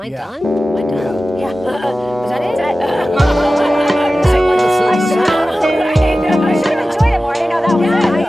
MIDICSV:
0, 0, Header, 1, 5, 480
1, 0, Start_track
1, 0, Tempo, 689655
1, 306, Time_signature, 4, 2, 24, 8
1, 5739, End_track
2, 0, Start_track
2, 0, Title_t, "Tenor saxophone"
2, 0, Program_c, 0, 66
2, 2198, Note_on_c, 0, 61, 64
2, 2244, Note_on_c, 0, 62, 89
2, 2255, Note_off_c, 0, 61, 0
2, 2952, Note_off_c, 0, 62, 0
2, 2956, Note_on_c, 0, 66, 97
2, 3643, Note_off_c, 0, 66, 0
2, 3675, Note_on_c, 0, 64, 82
2, 3781, Note_off_c, 0, 64, 0
2, 3919, Note_on_c, 0, 63, 80
2, 4845, Note_off_c, 0, 63, 0
2, 5739, End_track
3, 0, Start_track
3, 0, Title_t, "Tine electric piano"
3, 0, Program_c, 1, 4
3, 286, Note_on_c, 1, 67, 64
3, 300, Note_on_c, 1, 57, 59
3, 316, Note_on_c, 1, 62, 54
3, 332, Note_on_c, 1, 66, 69
3, 1661, Note_on_c, 1, 74, 52
3, 1743, Note_off_c, 1, 74, 0
3, 1752, Note_on_c, 1, 73, 58
3, 1977, Note_off_c, 1, 73, 0
3, 1990, Note_on_c, 1, 71, 58
3, 2134, Note_off_c, 1, 71, 0
3, 2150, Note_on_c, 1, 69, 64
3, 2188, Note_off_c, 1, 67, 0
3, 2195, Note_off_c, 1, 57, 0
3, 2203, Note_off_c, 1, 62, 0
3, 2211, Note_off_c, 1, 66, 0
3, 2373, Note_off_c, 1, 69, 0
3, 3415, Note_on_c, 1, 55, 55
3, 3421, Note_on_c, 1, 57, 51
3, 3432, Note_on_c, 1, 62, 49
3, 3438, Note_on_c, 1, 66, 62
3, 3609, Note_off_c, 1, 55, 0
3, 3612, Note_off_c, 1, 57, 0
3, 3617, Note_off_c, 1, 62, 0
3, 3620, Note_off_c, 1, 66, 0
3, 4375, Note_on_c, 1, 54, 67
3, 4382, Note_on_c, 1, 56, 59
3, 4390, Note_on_c, 1, 61, 64
3, 4397, Note_on_c, 1, 65, 75
3, 4569, Note_off_c, 1, 54, 0
3, 4572, Note_off_c, 1, 56, 0
3, 4576, Note_off_c, 1, 61, 0
3, 4580, Note_off_c, 1, 65, 0
3, 5338, Note_on_c, 1, 54, 72
3, 5344, Note_on_c, 1, 56, 64
3, 5351, Note_on_c, 1, 61, 64
3, 5359, Note_on_c, 1, 65, 86
3, 5705, Note_off_c, 1, 54, 0
3, 5708, Note_off_c, 1, 56, 0
3, 5712, Note_off_c, 1, 61, 0
3, 5715, Note_off_c, 1, 65, 0
3, 5739, End_track
4, 0, Start_track
4, 0, Title_t, "Bassoon"
4, 0, Program_c, 2, 70
4, 306, Note_on_c, 2, 40, 83
4, 762, Note_off_c, 2, 40, 0
4, 785, Note_on_c, 2, 42, 80
4, 1160, Note_off_c, 2, 42, 0
4, 1191, Note_on_c, 2, 47, 43
4, 1223, Note_off_c, 2, 47, 0
4, 1270, Note_on_c, 2, 47, 89
4, 1725, Note_off_c, 2, 47, 0
4, 1753, Note_on_c, 2, 41, 88
4, 2206, Note_off_c, 2, 41, 0
4, 2226, Note_on_c, 2, 40, 82
4, 2682, Note_off_c, 2, 40, 0
4, 2705, Note_on_c, 2, 42, 87
4, 3162, Note_off_c, 2, 42, 0
4, 3184, Note_on_c, 2, 47, 98
4, 3476, Note_off_c, 2, 47, 0
4, 3670, Note_on_c, 2, 40, 84
4, 4042, Note_off_c, 2, 40, 0
4, 4061, Note_on_c, 2, 40, 44
4, 4096, Note_off_c, 2, 40, 0
4, 4148, Note_on_c, 2, 39, 100
4, 4603, Note_off_c, 2, 39, 0
4, 4621, Note_on_c, 2, 46, 88
4, 5079, Note_off_c, 2, 46, 0
4, 5108, Note_on_c, 2, 46, 98
4, 5563, Note_off_c, 2, 46, 0
4, 5586, Note_on_c, 2, 42, 103
4, 5739, Note_off_c, 2, 42, 0
4, 5739, End_track
5, 0, Start_track
5, 0, Title_t, "Drums"
5, 2222, Note_on_c, 9, 49, 86
5, 2223, Note_on_c, 9, 36, 103
5, 2224, Note_on_c, 9, 42, 92
5, 2292, Note_off_c, 9, 49, 0
5, 2293, Note_off_c, 9, 36, 0
5, 2294, Note_off_c, 9, 42, 0
5, 2477, Note_on_c, 9, 82, 46
5, 2547, Note_off_c, 9, 82, 0
5, 2700, Note_on_c, 9, 42, 61
5, 2713, Note_on_c, 9, 37, 100
5, 2769, Note_off_c, 9, 42, 0
5, 2782, Note_off_c, 9, 37, 0
5, 2943, Note_on_c, 9, 82, 49
5, 2953, Note_on_c, 9, 36, 91
5, 3013, Note_off_c, 9, 82, 0
5, 3023, Note_off_c, 9, 36, 0
5, 3195, Note_on_c, 9, 42, 78
5, 3265, Note_off_c, 9, 42, 0
5, 3433, Note_on_c, 9, 82, 45
5, 3502, Note_off_c, 9, 82, 0
5, 3655, Note_on_c, 9, 42, 70
5, 3674, Note_on_c, 9, 37, 106
5, 3724, Note_off_c, 9, 42, 0
5, 3744, Note_off_c, 9, 37, 0
5, 3904, Note_on_c, 9, 82, 43
5, 3973, Note_off_c, 9, 82, 0
5, 4145, Note_on_c, 9, 36, 105
5, 4147, Note_on_c, 9, 42, 85
5, 4215, Note_off_c, 9, 36, 0
5, 4217, Note_off_c, 9, 42, 0
5, 4400, Note_on_c, 9, 82, 45
5, 4469, Note_off_c, 9, 82, 0
5, 4620, Note_on_c, 9, 42, 65
5, 4634, Note_on_c, 9, 37, 89
5, 4690, Note_off_c, 9, 42, 0
5, 4703, Note_off_c, 9, 37, 0
5, 4864, Note_on_c, 9, 82, 47
5, 4874, Note_on_c, 9, 36, 97
5, 4933, Note_off_c, 9, 82, 0
5, 4944, Note_off_c, 9, 36, 0
5, 5116, Note_on_c, 9, 42, 83
5, 5185, Note_off_c, 9, 42, 0
5, 5353, Note_on_c, 9, 82, 44
5, 5423, Note_off_c, 9, 82, 0
5, 5575, Note_on_c, 9, 42, 71
5, 5595, Note_on_c, 9, 37, 102
5, 5645, Note_off_c, 9, 42, 0
5, 5664, Note_off_c, 9, 37, 0
5, 5739, End_track
0, 0, End_of_file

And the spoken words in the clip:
I Yeah. done? Am I done? Yeah. Was that it? Was that it? Was it like the, the soap opera? right. I should have enjoyed it more. I didn't know that was Yeah, it.